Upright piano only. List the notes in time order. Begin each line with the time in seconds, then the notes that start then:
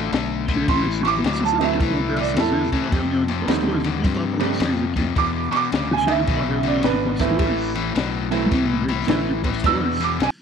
Already playing: A4
0.69 C6
1.03 C#6
1.07 D6
1.45 A5
1.60 E3 A3 C4 E4 D#5
1.64 E5
2.20 D5
2.39 E4 A4
3.47 G3 A3 C4 D#4
4.39 G3 A3 C4 D4
5.18 D6
5.51 C#6
5.56 D6
5.93 G#5
6.07 D#5
6.11 E5
6.68 D5
6.85 D4 B4
7.20 E3 A3 C4 E4
8.31 E3 A3 C4 E4
9.07 E3 A3 C4 E4
9.63 E3 G#3 B3 D4 E6
10.04 D6
10.23 G#5